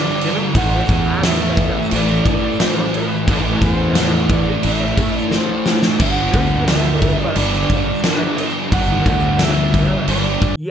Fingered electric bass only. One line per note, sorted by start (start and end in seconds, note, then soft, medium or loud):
0.55 0.82 A1 loud
0.89 1.70 E2 loud
1.92 2.19 A1 loud
3.28 3.55 A1 loud
3.62 4.43 E2 loud
4.65 4.91 A1 loud
6.00 6.27 G1 loud
6.34 7.15 D2 loud
7.36 7.63 G1 loud
8.72 8.99 G1 loud
9.06 9.87 D2 loud
10.08 10.35 G1 loud